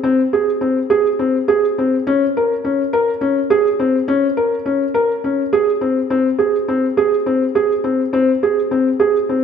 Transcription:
0.03 C4
0.33 G#4
0.61 C4
0.90 G#4
1.19 C4
1.48 G#4
1.78 C4
2.07 C#4
2.37 A#4
2.64 C#4
2.93 A#4
3.21 C#4
3.50 G#4
3.80 C4
4.08 C#4
4.37 A#4
4.66 C#4
4.94 A#4
5.24 C#4
5.53 G#4
5.81 C4
6.10 C4
6.39 G#4
6.68 C4
6.97 G#4
7.26 C4
7.55 G#4
7.84 C4
8.13 C4
8.43 G#4
8.71 C4
9.00 G#4
9.29 C4

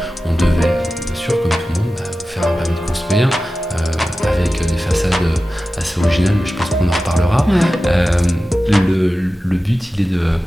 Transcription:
Already playing: C3 G3 D#4 C5 D#5
0.17 closed hi-hat
0.38 C3 G3 D#4 C5, closed hi-hat
0.58 A#3 A#4
0.62 C5 D5 F5, closed hi-hat
0.85 closed hi-hat
0.91 closed hi-hat
0.97 closed hi-hat
1.02 closed hi-hat
1.07 closed hi-hat
1.30 A#4, closed hi-hat
1.52 clap, closed hi-hat
1.75 closed hi-hat
1.98 closed hi-hat
2.05 closed hi-hat
2.13 closed hi-hat
2.20 closed hi-hat
2.38 F3 F4 D5
2.43 G#4 C5, closed hi-hat
2.65 closed hi-hat
2.88 closed hi-hat
3.10 D#5, closed hi-hat
3.33 clap, closed hi-hat
3.56 closed hi-hat
3.63 closed hi-hat
3.70 closed hi-hat
3.78 closed hi-hat
3.86 closed hi-hat
3.93 closed hi-hat
4.00 clap, closed hi-hat, open hi-hat
4.07 closed hi-hat
4.13 closed hi-hat
4.18 G#3, closed hi-hat
4.22 G#1 D#4 A#4 C5, closed hi-hat
4.27 C5
4.46 G#1, closed hi-hat
4.52 closed hi-hat
4.58 closed hi-hat
4.63 closed hi-hat
4.68 closed hi-hat
4.80 G#2
4.91 G#1 A#4, closed hi-hat
5.13 clap, closed hi-hat
5.36 G#1, closed hi-hat
5.58 closed hi-hat
5.66 closed hi-hat
5.73 closed hi-hat
5.81 closed hi-hat
6.00 C2 C3 G3 D5, closed hi-hat
6.05 D#4 C5
6.26 closed hi-hat
6.49 closed hi-hat
6.61 clap
6.71 C2 D#5, closed hi-hat
6.94 clap, closed hi-hat
7.00 closed hi-hat
7.06 closed hi-hat
7.11 closed hi-hat
7.16 C2, closed hi-hat
7.39 C2, closed hi-hat
7.60 C3 G3 D#4 C5, closed hi-hat
7.73 cross-stick
7.84 A#1 C5, closed hi-hat
8.06 A#1, closed hi-hat
8.12 closed hi-hat
8.18 closed hi-hat
8.24 closed hi-hat
8.29 closed hi-hat
8.52 A#1 A#4, closed hi-hat
8.74 clap, closed hi-hat

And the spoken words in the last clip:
on devait bien sûr, comme tout le monde, bah, faire un permis de construire euh, avec des façades assez originales, mais je pense qu'on en reparlera. Euh, le, but, il, est de,